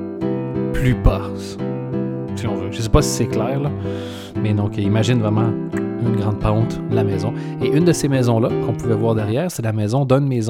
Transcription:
Already playing: G2 G3 B3 E4
0.21 C3 G3 B3 E4
0.54 G3 B3 E4
0.90 G2
1.08 G3 B3 E4
1.59 C3 G3 B3 E4
1.92 G3 B3 E4
2.28 G2
2.46 G3 B3 E4
2.97 C3 G3 B3 E4
3.31 G3 B3 E4
3.66 G2
3.84 G3 B3 E4
4.35 A2 G3 C4 E4
4.84 G3 C4 E4
5.03 E3
5.36 G3 C4 E4
5.72 A2 G3 C4 E4
6.05 G3 C4 E4
6.41 E3
6.60 G3 C4 E4
6.91 C#4 F4 G4
7.12 D#3
7.61 C#4 F4 G4
7.81 A#2
8.13 C#4 F4 G4
8.50 D#3 C#4 F4 G4
8.83 C#4 F4 G4
9.18 A#2

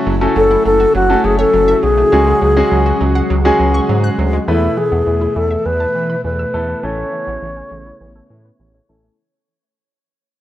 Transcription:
Already playing: C#3 F#3 A3 C#4 E4 F#4 A4
0.07 F#1 F#3
0.21 A3 C#4 F#4 A4
0.36 F#1 F#3 A4
0.51 E4
0.65 F#1 F#3 A4
0.80 F#4
0.95 F#1 F#3 F#4
1.10 A3 C#4 F#4 A4
1.24 F#1 F#3 G#4
1.39 A4 C#5
1.53 F#1 F#3
1.68 E5
1.83 B1 F#3 G#4
1.98 A3
2.12 C#2 F#3 G#3 C#4 F#4 G#4
2.27 G#3
2.42 C#2 F#3
2.56 G#3 C#4 F#4 G#4
2.71 C#2 F#3
2.86 F#4
3.01 C#2 F#3
3.15 F#5
3.30 C#2 F#3
3.45 G#3 C#4 F#4 G#4
3.60 C#2 F#3
3.74 C#6
3.89 G#2 F#3
4.04 F#6
4.18 D2 F#3
4.33 G#3
4.48 E2 B2 E3 A3 B3 E4 B4
4.63 A3
4.77 E3 G#4
4.92 E2 B3
5.07 E2 E3
5.21 E4
5.36 E2 E3 A4
5.51 E5
5.65 E2 E3 B4
5.80 A5
5.95 E3
6.10 B5
6.24 E2 E3 B4
6.39 E6
6.54 E2 E3 A3 B3 E4 A4
6.69 A3
6.83 A1 C#3 E3 A3 B3 C#4 E4 A4 C#5
6.98 A3
7.13 E3
7.27 A1 B3
7.42 A1 E3
7.57 C#4
7.71 A1 E3
7.86 E4
8.01 A1 E3
8.16 A4
8.30 A2 E3
8.45 B4
8.60 A1 E3
8.75 C#5
8.89 A1 E3 A3 C#4 E4 A4
9.04 A3

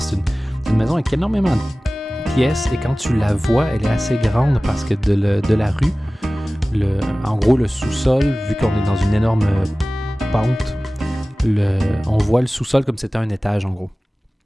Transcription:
Already playing: D#2
0.10 A#3 D#4, closed hi-hat
0.27 C2, kick, closed hi-hat
0.51 C3
0.66 A#1 G3 C4 D#4 G4, closed hi-hat
0.90 C3, closed hi-hat
1.05 C2, kick, cross-stick, closed hi-hat
1.30 C3
1.45 D2 G3 C4 D#4 G4, open hi-hat
1.69 C3, muted clean electric guitar stroke, closed hi-hat
1.85 D#4, kick, closed hi-hat
2.09 D#2 A#2
2.25 D#2 G3 A#3 D#4 F4 G4, closed hi-hat
2.48 D#2 A#2, closed hi-hat
2.65 D2, kick, cross-stick, closed hi-hat
2.88 D#2 A#2, muted clean electric guitar stroke
3.05 D#2 G3 A#3 D#4 G4, closed hi-hat
3.28 A#3 D#4, closed hi-hat
3.44 C2 G4, kick, closed hi-hat
3.68 C3
3.83 A#1 G3 C4 D#4 G4, closed hi-hat
4.06 C4 D#4, closed hi-hat
4.23 C2, kick, cross-stick, closed hi-hat
4.47 C3
4.62 D2 G3 C4 D#4 G4, open hi-hat
4.85 C3, closed hi-hat
5.03 kick, closed hi-hat
5.26 D#2 A#2
5.42 D#2 G3 A#3 D#4 G4, closed hi-hat
5.66 D#2 A#2, closed hi-hat
5.83 D2, kick, cross-stick, closed hi-hat
6.06 D#2 A#2, muted clean electric guitar stroke
6.22 D#2 G3 A#3 D#4 G4, closed hi-hat
6.45 A#3 D#4, closed hi-hat
6.62 C2, kick, closed hi-hat
6.85 C3
7.01 A#1 G3 C4 D#4 G4, closed hi-hat
7.25 C3, closed hi-hat
7.42 C2, kick, cross-stick, closed hi-hat
7.66 C3
7.82 D2 G3 C4 D#4 G4, open hi-hat
8.05 C3, muted clean electric guitar stroke, kick, closed hi-hat
8.20 D#4, kick, closed hi-hat
8.45 D#2 A#2
8.61 D#2 G3 A#3 D#4 F4 G4, closed hi-hat
8.84 D#2 A#2, closed hi-hat
9.01 D2, kick, cross-stick, closed hi-hat
9.24 D#2 A#2, muted clean electric guitar stroke
9.40 D#2 G3 A#3 D#4 G4, closed hi-hat
9.64 A#3 D#4, closed hi-hat
9.80 C2 G4, kick, closed hi-hat
10.04 C3
10.20 A#1 G3 C4 D#4 G4, closed hi-hat
10.43 C4 D#4, closed hi-hat
10.60 C2, kick, cross-stick, closed hi-hat
10.84 C3, cross-stick
11.00 D2 G3 C4 D#4 G4, open hi-hat
11.23 C3, muted clean electric guitar stroke, closed hi-hat
11.40 kick, closed hi-hat
11.65 D#2 A#2
11.80 D#2 G3 A#3 D#4 G4, closed hi-hat
12.04 D#2 A#2, closed hi-hat
12.20 D2, kick, cross-stick, closed hi-hat

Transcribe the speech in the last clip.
C'est une, maison avec énormément de pièces et quand tu la vois, elle est assez grande parce que de, la rue, en gros, le sous-sol, vu qu'on est dans une énorme pente, on voit le sous-sol comme c'était un étage en gros.